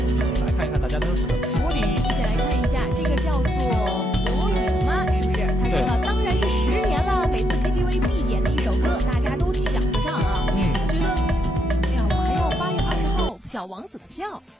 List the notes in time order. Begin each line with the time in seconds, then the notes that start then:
Already playing: B1 D3 A3 B3 F#4 A4 C#5 D5
0.08 shaker
0.18 B3 F#4 A4 C#5, low woodblock
0.23 D5
0.35 F#1, shaker
0.48 kick, shaker
0.62 high conga, low woodblock, shaker
0.75 F#1, kick
0.89 shaker
1.02 cross-stick, low woodblock, shaker
1.16 shaker
1.29 E1 G3 E4 B4, low conga
1.43 low woodblock, shaker
1.54 E1 E3 E4 G4 D5, kick, shaker
1.59 F#5
1.70 D5, shaker
1.83 low woodblock
1.97 E1, low conga, shaker
2.04 F#5
2.10 E5, cross-stick, shaker
2.24 low woodblock, shaker
2.34 E3 E4 G4
2.38 B4 D5 F#5
2.51 B1, shaker
2.64 D1, kick, low woodblock, shaker
2.78 high conga, shaker
2.91 B1, kick
3.05 low woodblock, shaker
3.18 cross-stick, shaker
3.33 shaker
3.45 F#4, low conga, low woodblock
3.59 shaker
3.70 C#3 F#3 A3 F#4 A4, kick, shaker
3.74 C#5 E5
3.86 A4, low woodblock, shaker
4.13 F#1 A4, low conga, shaker
4.26 cross-stick, low woodblock, shaker
4.41 shaker
4.48 F#3 G4
4.52 F#4 A4 C#5
4.56 E5
4.68 C#2, low woodblock, shaker
4.81 kick, shaker
4.95 high conga, shaker
5.07 C#2, kick, low woodblock
5.22 shaker
5.34 F#1, cross-stick, shaker
5.49 low woodblock, shaker
5.62 F#4, low conga
5.76 shaker
5.87 B1 D3 B3 F#4 A4 C#5, kick, shaker
5.92 D5
6.03 A4, low woodblock, shaker
6.30 B1, low conga, shaker
6.42 B4, cross-stick, low woodblock, shaker
6.57 shaker
6.67 B3 F#4 A4 C#5
6.71 F#4 D5
6.84 F#1, low woodblock, shaker
6.97 A1, kick, shaker
7.11 high conga, shaker
7.23 F#1, kick, low woodblock
7.38 shaker
7.50 cross-stick, shaker
7.65 low woodblock, shaker
7.78 low conga
7.92 shaker
8.02 B3 F#4 A4 C#5, kick, low woodblock, shaker
8.07 D5
8.18 shaker
8.45 B1, low conga, low woodblock, shaker
8.58 cross-stick, shaker
8.72 shaker
8.82 B3 F#4 A4, low woodblock
8.87 C#5 D5
8.99 F#1, shaker
9.12 kick, shaker
9.26 high conga, low woodblock, shaker
9.40 F#1, kick
9.54 shaker
9.66 cross-stick, low woodblock, shaker
9.81 shaker
9.93 E1 G3 E4 B4, low conga
10.08 low woodblock, shaker
10.17 E1 E3 E4 G4, kick, shaker
10.22 D5 F#5
10.35 A4, shaker
10.48 low woodblock
10.62 E1, low conga, shaker
10.74 G4, cross-stick, shaker
10.89 low woodblock, shaker
11.00 E3 E4 G4 D5
11.05 F#5
11.16 B1, shaker
11.29 D1, kick, low woodblock, shaker
11.44 high conga, shaker
11.56 B1, kick
11.70 low woodblock, shaker
11.83 cross-stick, shaker
11.98 shaker
12.10 F#4, low conga, low woodblock
12.25 shaker
12.34 C#3 E3 A3 A4 F#5, kick, shaker
12.38 C#5 E5
12.51 A4, high conga, low woodblock, shaker
12.78 F#1 G4, low conga, shaker
12.91 cross-stick, low woodblock, shaker
13.06 shaker
13.17 F#3 F#4 A4 C#5 E5